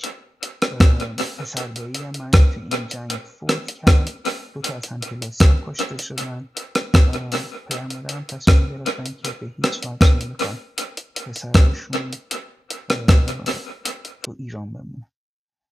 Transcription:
0.04 closed hi-hat
0.43 closed hi-hat
0.62 cross-stick, closed hi-hat
0.80 kick, cross-stick, closed hi-hat
1.00 closed hi-hat
1.18 open hi-hat
1.57 closed hi-hat
1.76 closed hi-hat
1.94 closed hi-hat
2.14 closed hi-hat
2.33 kick, cross-stick, closed hi-hat
2.71 closed hi-hat
2.91 closed hi-hat
3.10 closed hi-hat
3.49 cross-stick, closed hi-hat
3.68 closed hi-hat
3.87 kick, cross-stick, closed hi-hat
4.07 closed hi-hat
4.25 open hi-hat
4.64 closed hi-hat
4.83 closed hi-hat
5.02 closed hi-hat
5.22 closed hi-hat
5.40 kick, cross-stick, closed hi-hat
5.79 closed hi-hat
5.99 closed hi-hat
6.18 closed hi-hat
6.57 closed hi-hat
6.75 cross-stick, closed hi-hat
6.94 kick, cross-stick, closed hi-hat
7.13 closed hi-hat
7.32 open hi-hat
7.71 closed hi-hat
7.90 closed hi-hat
8.09 closed hi-hat
8.29 closed hi-hat
8.47 kick, cross-stick, closed hi-hat
8.86 closed hi-hat
9.06 closed hi-hat
9.25 closed hi-hat
9.64 cross-stick, closed hi-hat
9.82 closed hi-hat
10.01 kick, cross-stick, closed hi-hat
10.21 closed hi-hat
10.39 open hi-hat
10.78 closed hi-hat
10.97 closed hi-hat
11.16 closed hi-hat
11.36 closed hi-hat
11.54 kick, cross-stick, closed hi-hat
11.93 closed hi-hat
12.13 closed hi-hat
12.31 closed hi-hat
12.70 closed hi-hat
12.90 cross-stick, closed hi-hat
13.08 kick, cross-stick, closed hi-hat
13.28 closed hi-hat
13.46 open hi-hat
13.85 closed hi-hat
14.05 closed hi-hat

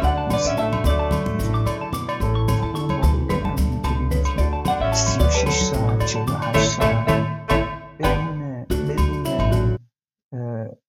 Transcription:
0.02 D2 D3 A3 D4 F#4 D5 F#5, maracas
0.18 A5
0.30 B3 D4 D5, high conga, low conga, low agogo, maracas
0.45 A1 D5 E5
0.49 C#4
0.57 F#4 E5 A5, maracas
0.62 A3
0.73 high conga, low agogo
0.84 D2 F#3 D5, low conga, maracas
0.89 A3
0.99 A5
1.11 D4, high conga, low conga, low agogo, maracas
1.26 high conga
1.39 A1 A2, maracas
1.54 D6, maracas
1.66 C#3 D3 D5, low agogo, maracas
1.81 A5
1.93 B2 D6, low conga, maracas
2.09 D5, low agogo, maracas
2.20 A1 A2 C#4 E4 A4, maracas
2.35 C#6
2.47 C#4 C#5, high conga, low conga, low agogo, maracas
2.62 E2 E4 A5
2.75 A4 C#6, maracas
2.89 C#5, high conga, low agogo
3.02 D2 E3 A5, low conga, maracas
3.29 G1 G2 A3 D4 B4, muted nylon-string guitar stroke, high conga, low conga, low agogo, maracas
3.45 A5, high conga
3.57 D2 D4, maracas
3.72 maracas
3.83 C#2 B2 A5, low agogo, maracas
4.11 C#3 B4, low conga, maracas
4.25 low agogo, maracas
4.38 D2 A3 D4 F#4 D5, muted nylon-string guitar stroke, maracas
4.53 A5
4.65 F#5, high conga, low conga, low agogo, maracas
4.69 D4
4.80 A1 C#4 D5 E5
4.92 F#4 A5, maracas
5.06 high conga, low agogo
5.19 D2 F#3 B3 D5, low conga, maracas
5.35 G3 B4 A5
5.46 F#3 D4 A4, high conga, low conga, low agogo, maracas
5.61 high conga
5.73 A1 A2, maracas
5.89 muted clean electric guitar stroke, maracas
6.00 D3 F#4 D5, low agogo, maracas
6.15 A5
6.27 D4 D6, low conga, maracas
6.42 D5, low agogo, maracas
6.54 A1 A3 C#4 E4 A4 C#5 E5 A5 C#6, low conga, low agogo, maracas
6.80 A1 A3 C#4 E4 A4 C#5 E5 A5 C#6, low conga, low agogo, maracas
7.07 A1 A3 C#4 E4 A4 C#5 E5 A5 C#6, low conga, low agogo, maracas
7.48 A1 A3 C#4 E4 A4 C#5 E5 A5 C#6, low conga, low agogo, maracas
8.03 G1 B3 D4 G4 B4 D5 G5 A5 B5, low conga, low agogo, maracas
8.70 D2 A3 D4 F#4, muted nylon-string guitar stroke, maracas
8.86 maracas
8.97 D2 A3, high conga, low agogo, maracas
9.13 maracas
9.25 F#3 E4, maracas
9.39 A1, low agogo
9.52 D4 F#4, low conga, maracas

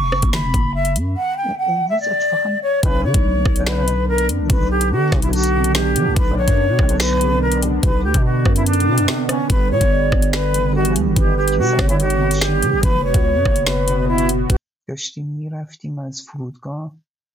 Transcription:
Already playing: C#6
0.02 E1
0.12 F#1, cross-stick
0.22 F#1, kick, closed hi-hat
0.33 B5, finger snap, snare
0.43 E1
0.54 F#1, kick, closed hi-hat
0.75 E5
0.85 closed hi-hat
0.96 F#2, closed hi-hat
1.17 F#5
1.37 G5
1.58 F#5
1.89 E5
2.00 D5
2.62 C#5
2.83 B1 D3 B3 D4 B4, kick, closed hi-hat
3.04 D3 C#5
3.14 B1, kick, closed hi-hat
3.45 B1, kick, cross-stick
3.56 closed hi-hat
3.66 B4, finger snap, snare
3.88 closed hi-hat
4.08 A#4
4.18 closed hi-hat
4.29 F#2, closed hi-hat
4.39 B1
4.50 B1 B4, kick, closed hi-hat
4.71 G4
4.81 closed hi-hat
4.91 D3 F#4
5.12 B1, kick, cross-stick, snare
5.22 E4, closed hi-hat
5.33 F#4, closed hi-hat
5.43 closed hi-hat
5.64 closed hi-hat
5.75 G4, finger snap, snare
5.96 F#3, closed hi-hat
6.06 B1
6.16 B1 B4, kick, closed hi-hat
6.37 A#1 C#5
6.48 F#2, kick, closed hi-hat
6.69 B2
6.79 B1, kick, cross-stick
6.89 closed hi-hat
7.00 B4, finger snap, snare
7.21 closed hi-hat
7.42 A#4
7.52 closed hi-hat
7.62 closed hi-hat
7.83 B1 B4, kick, closed hi-hat
8.04 D2 G4
8.14 B2, kick, closed hi-hat
8.25 F#4
8.45 F#2, kick, cross-stick
8.56 E4, closed hi-hat
8.66 D4, closed hi-hat
8.73 closed hi-hat
8.80 closed hi-hat
8.87 B2
8.98 F#2, closed hi-hat
9.08 finger snap, snare
9.29 C#4, cross-stick, closed hi-hat
9.50 G1 D3 G3 B4, kick, closed hi-hat
9.71 B2 C#5
9.81 G1, kick, closed hi-hat
9.92 D5
10.12 G1, kick, cross-stick
10.22 closed hi-hat
10.33 B4, finger snap, snare
10.54 closed hi-hat
10.75 F#4
10.85 closed hi-hat
10.96 D2, closed hi-hat
11.06 G1
11.16 G1 G4 B4, kick, closed hi-hat
11.37 G4
11.48 closed hi-hat
11.58 B2 F#4
11.79 G1 C#5, kick, cross-stick, snare
11.89 E4, closed hi-hat
12.00 F#4, closed hi-hat
12.10 closed hi-hat
12.31 closed hi-hat
12.41 G4, finger snap, snare
12.62 D3, closed hi-hat
12.73 G1
12.83 F#1 B2 B3 F#4 B4, kick, closed hi-hat
13.04 E1 B4 C#5
13.14 C#2, kick, closed hi-hat
13.24 C#5
13.35 F#2
13.45 F#1, kick, cross-stick
13.56 closed hi-hat
13.66 B4, finger snap, snare
13.88 closed hi-hat
14.08 E4
14.18 closed hi-hat
14.29 closed hi-hat
14.49 F#1 F#4 B4, kick, closed hi-hat

